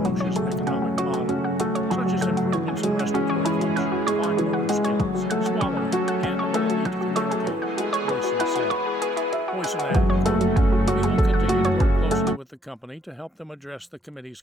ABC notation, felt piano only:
X:1
M:4/4
L:1/8
Q:1/4=97
K:F#m
V:1 name="Felt piano"
F, A, C F C A, F, A, | E, G, C E C G, E, G, | F, A, C F C A, F, A, | E, G, B, E B, B, e G, |
F, A, C F A F C A, |]